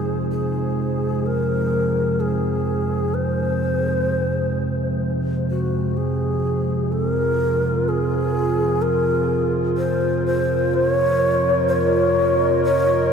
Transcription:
0.00 13.12 F2 medium
0.00 13.12 C3 medium
0.00 6.95 G#3 medium
0.00 9.05 D#4 medium
0.00 0.26 G#4 medium
0.00 9.25 G#4 medium
0.00 9.71 C5 medium
0.31 1.28 G#4 medium
1.26 2.22 A#4 medium
2.20 3.16 G#4 medium
3.14 5.05 C5 medium
5.50 5.99 F#4 medium
5.97 6.94 G#4 medium
6.92 13.12 F4 medium
6.92 7.09 A4 medium
7.09 7.90 A#4 medium
7.89 8.84 G#4 medium
8.28 13.12 A#4 medium
8.82 9.53 A#4 medium
9.78 10.24 C5 medium
10.26 10.74 C5 medium
10.26 13.12 D#5 medium
10.74 10.89 C5 loud
10.89 11.68 C#5 loud
11.68 12.62 C#5 medium
12.65 13.12 C#5 medium

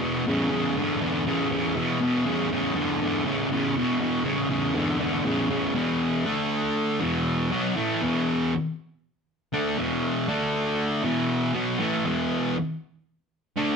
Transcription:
0.01 0.24 E2 medium
0.01 0.24 B2 medium
0.27 0.49 E2 medium
0.27 0.50 C#3 medium
0.50 0.73 E2 medium
0.50 0.74 C#3 medium
0.76 0.99 E2 medium
0.76 0.99 D3 loud
1.01 1.24 E2 medium
1.01 1.24 D3 medium
1.27 1.49 E2 medium
1.27 1.49 C#3 loud
1.52 1.74 E2 medium
1.52 1.74 C#3 medium
1.76 1.99 E2 medium
1.76 1.99 B2 medium
2.01 2.24 E2 medium
2.01 2.24 B2 medium
2.25 2.48 E2 medium
2.25 2.49 C#3 loud
2.51 2.74 E2 medium
2.51 2.74 C#3 medium
2.75 2.98 E2 medium
2.75 2.98 D3 medium
3.01 3.23 E2 medium
3.01 3.24 D3 medium
3.25 3.48 E2 medium
3.25 3.48 C#3 loud
3.52 3.74 E2 medium
3.52 3.74 C#3 medium
3.77 3.99 E2 medium
3.77 3.99 B2 medium
4.00 4.23 E2 medium
4.00 4.24 B2 medium
4.24 4.47 E2 medium
4.24 4.48 C#3 loud
4.49 4.73 E2 medium
4.49 4.73 C#3 medium
4.74 4.98 E2 medium
4.74 4.98 D3 medium
4.99 5.23 E2 medium
4.99 5.23 D3 medium
5.25 5.48 E2 medium
5.25 5.48 C#3 loud
5.50 5.73 E2 medium
5.50 5.73 C#3 medium
5.75 6.25 E2 medium
5.75 6.25 B2 medium
5.75 6.25 E3 medium
6.26 7.01 D3 medium
6.26 7.00 A3 medium
6.26 7.01 D4 medium
7.00 7.51 E2 medium
7.00 7.50 B2 medium
7.00 7.51 E3 medium
7.51 7.76 B2 medium
7.51 7.75 F#3 medium
7.51 7.76 B3 medium
7.76 8.01 A2 medium
7.76 8.01 E3 medium
7.76 8.01 A3 loud
8.01 8.51 E2 medium
8.01 8.52 B2 medium
8.01 8.52 E3 medium
9.53 9.78 D3 medium
9.53 9.78 A3 medium
9.53 9.78 D4 medium
9.78 10.28 E2 medium
9.78 10.28 B2 medium
9.78 10.28 E3 medium
10.28 11.04 D3 medium
10.28 11.04 A3 medium
10.28 11.04 D4 medium
11.04 11.54 E2 medium
11.04 11.52 B2 medium
11.04 11.54 E3 medium
11.54 11.79 B2 medium
11.54 11.79 F#3 medium
11.54 11.79 B3 medium
11.79 12.04 A2 medium
11.79 12.04 E3 medium
11.79 12.05 A3 medium
12.05 12.55 E2 medium
12.05 12.55 B2 medium
12.05 12.55 E3 medium
13.57 13.76 D3 medium
13.57 13.76 A3 medium
13.57 13.76 D4 medium

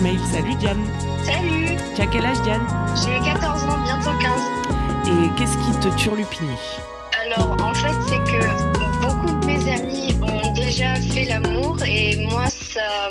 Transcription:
0.00 0.43 A#1 medium
0.00 0.26 F3 medium
0.00 0.27 A#3 medium
0.00 0.28 C#4 medium
0.00 0.29 G#4 medium
0.00 1.97 G#4 medium
0.00 1.98 C#5 medium
0.00 1.98 F5 medium
0.00 4.32 A#5 medium
0.00 6.05 A#5 medium
0.17 cabasa soft
0.28 1.61 F3 medium
0.28 1.62 A#3 medium
0.28 high bongo medium
0.32 1.63 C#4 medium
0.32 1.64 G#4 medium
0.32 cabasa medium
0.50 1.78 F1 medium
0.50 cabasa soft
0.65 kick loud
0.65 cross-stick medium
0.65 cabasa soft
0.85 cabasa soft
1.00 cabasa medium
1.18 cabasa soft
1.33 cabasa soft
1.52 cabasa soft
1.65 1.96 F3 medium
1.65 1.96 A#3 medium
1.65 1.97 C#4 medium
1.65 1.97 F4 medium
1.65 high bongo soft
1.65 cabasa medium
1.86 cabasa soft
1.97 2.28 G#1 medium
1.97 2.96 F#3 medium
1.97 2.97 A#3 medium
1.97 4.34 G#4 medium
1.97 kick loud
2.01 2.98 B3 medium
2.01 2.99 G#4 medium
2.01 2.71 A#4 loud
2.01 7.36 G#5 medium
2.01 high bongo medium
2.01 cabasa soft
2.19 high bongo medium
2.34 2.61 B1 medium
2.34 cabasa medium
2.53 cabasa soft
2.68 3.13 G#1 medium
2.68 3.04 F4 medium
2.68 cabasa soft
2.87 cabasa soft
2.98 4.31 F#3 medium
2.98 4.32 A#3 medium
3.02 4.33 B3 medium
3.02 3.38 F#4 medium
3.02 4.34 G#4 medium
3.02 high bongo medium
3.02 cabasa medium
3.20 4.31 D#2 medium
3.20 cabasa soft
3.35 4.06 G#4 loud
3.35 kick loud
3.35 cross-stick medium
3.35 cabasa soft
3.55 cabasa soft
3.69 kick medium
3.69 cabasa medium
3.89 cabasa soft
4.04 4.72 B4 loud
4.04 cabasa soft
4.22 cabasa soft
4.35 4.65 D#3 medium
4.35 4.66 B3 medium
4.35 4.67 C#4 medium
4.35 4.67 F4 medium
4.35 7.37 B4 medium
4.35 7.37 D#5 medium
4.35 7.37 C#6 medium
4.35 high bongo soft
4.35 cabasa medium
4.56 cabasa soft
4.66 4.97 C#2 medium
4.66 5.66 D#3 medium
4.66 5.67 B3 medium
4.66 kick loud
4.66 high bongo medium
4.71 5.68 C#4 medium
4.71 5.69 F#4 medium
4.71 5.72 G#4 loud
4.71 cabasa soft
4.89 high bongo medium
4.89 cabasa soft
5.04 5.31 F#2 medium
5.04 cabasa medium
5.24 cabasa soft
5.38 5.83 C#2 medium
5.38 cabasa soft
5.57 cabasa soft
5.68 6.03 D#3 medium
5.68 6.04 B3 medium
5.68 high bongo medium
5.72 6.05 C#4 medium
5.72 6.06 F#4 medium
5.72 6.04 G#4 loud
5.72 cabasa medium
5.90 6.05 G#1 medium
5.90 cabasa soft
7.37 7.67 G#1 medium
7.37 8.36 F#3 medium
7.37 8.37 A#3 medium
7.37 7.70 F#4 medium
7.37 kick loud
7.37 open hi-hat medium
7.37 high bongo medium
7.41 8.38 B3 medium
7.41 8.39 G#4 medium
7.41 8.09 A#4 loud
7.41 cabasa soft
7.59 open hi-hat soft
7.59 high bongo medium
7.74 8.01 B1 medium
7.74 cabasa medium
7.92 open hi-hat soft
7.92 cabasa soft
8.07 8.52 G#1 medium
8.07 8.77 C#5 loud
8.07 open hi-hat medium
8.07 cabasa soft
8.26 open hi-hat soft
8.26 cabasa soft
8.38 9.71 F#3 medium
8.38 9.72 G#3 medium
8.38 8.61 F#5 medium
8.38 high bongo medium
8.38 cabasa medium
8.42 9.73 B3 medium
8.42 9.74 G#4 medium
8.60 9.71 D#2 medium
8.60 cabasa soft
8.74 9.10 B4 loud
8.74 kick loud
8.74 cross-stick medium
8.74 open hi-hat medium
8.74 cabasa soft
8.93 open hi-hat soft
8.93 cabasa soft
9.08 9.76 G#4 medium
9.08 kick medium
9.08 cabasa medium
9.27 open hi-hat soft
9.27 cabasa soft
9.42 9.73 F#4 medium
9.42 open hi-hat medium
9.42 cabasa soft
9.61 open hi-hat soft
9.61 cabasa soft
9.75 10.05 F3 medium
9.75 10.06 A#3 medium
9.75 10.06 C#4 medium
9.75 10.07 F4 medium
9.75 high bongo medium
9.75 cabasa medium
9.94 open hi-hat soft
9.94 cabasa soft
10.07 10.37 A#1 medium
10.07 11.06 F3 medium
10.07 11.07 A#3 medium
10.07 11.08 C#4 medium
10.07 kick loud
10.07 open hi-hat medium
10.07 high bongo medium
10.07 cabasa soft
10.13 11.09 G#4 medium
10.28 open hi-hat soft
10.28 high bongo loud
10.43 10.71 C#2 loud
10.43 10.63 G#5 medium
10.43 cabasa medium
10.62 open hi-hat soft
10.62 cabasa soft
10.77 11.22 A#1 loud
10.77 open hi-hat medium
10.77 cabasa soft
10.95 open hi-hat soft
10.95 cabasa soft
11.08 12.40 F3 medium
11.08 12.41 A#3 medium
11.08 12.42 C#4 medium
11.08 high bongo medium
11.08 cabasa medium
11.14 12.43 G#4 medium
11.29 12.49 F1 medium
11.29 cabasa soft
11.44 11.75 F4 loud
11.44 kick loud
11.44 cross-stick medium
11.44 open hi-hat medium
11.44 cabasa soft
11.63 open hi-hat soft
11.63 cabasa soft
11.79 cabasa medium
11.97 open hi-hat soft
11.97 cabasa soft
12.12 open hi-hat medium
12.12 cabasa soft
12.30 open hi-hat soft
12.30 cabasa soft
12.44 12.49 F3 medium
12.44 12.49 A#3 medium
12.44 12.49 C#4 medium
12.44 12.49 G#5 medium
12.44 kick medium
12.44 high bongo medium
12.44 cabasa medium

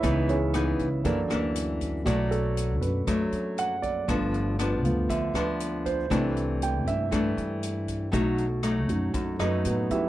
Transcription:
0.00 0.76 C#2 loud
0.00 1.02 C#3 medium
0.00 0.37 E3 soft
0.00 0.36 E3 medium
0.00 0.36 B3 medium
0.00 0.37 B3 soft
0.00 0.36 D#4 medium
0.00 0.26 E4 medium
0.00 0.26 B4 medium
0.00 0.26 C#5 medium
0.00 0.25 E5 medium
0.00 kick medium
0.00 cross-stick medium
0.00 closed hi-hat soft
0.04 0.38 D#4 soft
0.29 1.01 C#4 medium
0.29 1.01 E4 medium
0.29 1.01 G#4 medium
0.29 1.01 C#5 medium
0.29 closed hi-hat soft
0.54 0.87 E3 medium
0.54 0.87 B3 medium
0.54 0.87 D#4 medium
0.54 cross-stick medium
0.54 closed hi-hat soft
0.79 1.03 C#2 medium
0.79 kick soft
0.79 closed hi-hat soft
1.04 2.04 F#2 medium
1.04 1.28 F#2 loud
1.04 1.38 E3 soft
1.04 1.20 E3 soft
1.04 1.38 A#3 soft
1.04 1.20 A#3 medium
1.04 1.52 D4 soft
1.04 1.20 D4 medium
1.04 1.52 A4 soft
1.04 1.52 A#4 soft
1.04 1.52 D5 medium
1.04 kick medium
1.04 closed hi-hat soft
1.30 2.02 D2 medium
1.30 2.02 E3 medium
1.30 2.02 A#3 medium
1.30 2.02 D4 medium
1.30 cross-stick medium
1.30 closed hi-hat soft
1.56 closed hi-hat soft
1.81 kick soft
1.81 closed hi-hat soft
2.05 2.82 B1 loud
2.05 3.04 B2 medium
2.05 2.39 F#3 soft
2.05 2.74 F#3 medium
2.05 2.39 A3 soft
2.05 2.74 A3 medium
2.05 2.40 D4 soft
2.05 2.74 D4 medium
2.05 2.31 D5 medium
2.05 kick medium
2.05 cross-stick medium
2.05 closed hi-hat soft
2.31 2.78 A4 medium
2.31 closed hi-hat soft
2.57 closed hi-hat soft
2.81 3.05 F#2 medium
2.81 3.54 B4 medium
2.81 kick soft
2.81 closed hi-hat soft
3.07 4.06 F#2 medium
3.07 3.31 F#2 medium
3.07 3.75 F#3 medium
3.07 3.75 A3 medium
3.07 3.76 D4 medium
3.07 kick medium
3.07 cross-stick medium
3.07 closed hi-hat soft
3.32 4.04 F#2 medium
3.32 closed hi-hat soft
3.58 3.83 F#5 medium
3.58 closed hi-hat soft
3.82 4.55 D5 medium
3.82 kick soft
3.82 closed hi-hat soft
4.08 4.84 G1 loud
4.08 5.07 G2 medium
4.08 4.55 F3 medium
4.08 4.82 A3 soft
4.08 4.82 B3 soft
4.08 4.55 B3 medium
4.08 4.55 D4 medium
4.08 4.83 F4 soft
4.08 kick medium
4.08 cross-stick medium
4.08 closed hi-hat soft
4.34 closed hi-hat soft
4.59 5.31 F3 medium
4.59 5.31 B3 medium
4.59 5.31 D4 medium
4.59 cross-stick medium
4.59 closed hi-hat soft
4.83 5.08 D2 medium
4.83 5.07 A3 soft
4.83 5.07 B3 soft
4.83 5.07 F4 soft
4.83 kick soft
4.83 closed hi-hat soft
5.09 5.33 D2 medium
5.09 6.08 D3 medium
5.09 5.34 E5 medium
5.09 kick medium
5.09 closed hi-hat soft
5.34 6.06 D2 medium
5.34 6.07 F3 medium
5.34 6.07 B3 medium
5.34 6.07 D4 medium
5.34 5.82 B4 medium
5.34 cross-stick medium
5.34 closed hi-hat soft
5.60 closed hi-hat soft
5.86 6.58 C5 medium
5.86 kick soft
5.86 closed hi-hat soft
6.10 6.87 C2 loud
6.10 7.09 C3 medium
6.10 7.08 E3 medium
6.10 7.08 A3 medium
6.10 8.09 A3 soft
6.10 7.08 D4 medium
6.10 8.10 D4 soft
6.10 8.10 E4 soft
6.10 kick medium
6.10 cross-stick medium
6.10 closed hi-hat soft
6.37 closed hi-hat soft
6.62 6.87 G5 medium
6.62 closed hi-hat soft
6.87 7.10 G2 medium
6.87 7.59 E5 medium
6.87 kick soft
6.87 closed hi-hat soft
7.11 8.10 G2 medium
7.11 7.36 G2 medium
7.11 8.09 E3 medium
7.11 8.09 A3 medium
7.11 8.10 D4 medium
7.11 kick medium
7.11 cross-stick medium
7.11 closed hi-hat soft
7.37 8.09 G2 medium
7.37 closed hi-hat soft
7.63 closed hi-hat soft
7.88 kick soft
7.88 closed hi-hat soft
8.12 8.89 B1 loud
8.12 9.11 B2 medium
8.12 8.45 F#3 medium
8.12 8.46 A3 medium
8.12 8.87 A3 soft
8.12 8.46 D#4 medium
8.12 8.88 D#4 soft
8.12 8.88 F#4 soft
8.12 kick medium
8.12 cross-stick medium
8.12 closed hi-hat soft
8.38 closed hi-hat soft
8.63 9.35 F#3 medium
8.63 9.35 A3 medium
8.63 9.36 D#4 medium
8.63 cross-stick medium
8.63 closed hi-hat soft
8.89 9.13 F#2 medium
8.89 9.12 A3 soft
8.89 9.12 D#4 soft
8.89 9.12 F#4 soft
8.89 kick soft
8.89 closed hi-hat soft
9.14 10.08 F#2 medium
9.14 9.38 F#2 medium
9.14 kick medium
9.14 closed hi-hat soft
9.39 9.63 F#2 medium
9.39 10.08 F#3 medium
9.39 10.08 A3 medium
9.39 10.08 D#4 medium
9.39 9.65 D#4 soft
9.39 9.65 A4 medium
9.39 9.65 B4 medium
9.39 9.64 D#5 medium
9.39 cross-stick medium
9.39 closed hi-hat soft
9.65 9.88 A2 medium
9.65 9.91 B3 soft
9.65 9.91 D#4 soft
9.65 9.91 F#4 soft
9.65 9.90 B4 soft
9.65 closed hi-hat soft
9.90 10.08 F#2 medium
9.90 10.08 E4 medium
9.90 10.08 G4 soft
9.90 10.08 B4 medium
9.90 10.08 E5 medium
9.90 kick soft
9.90 closed hi-hat soft

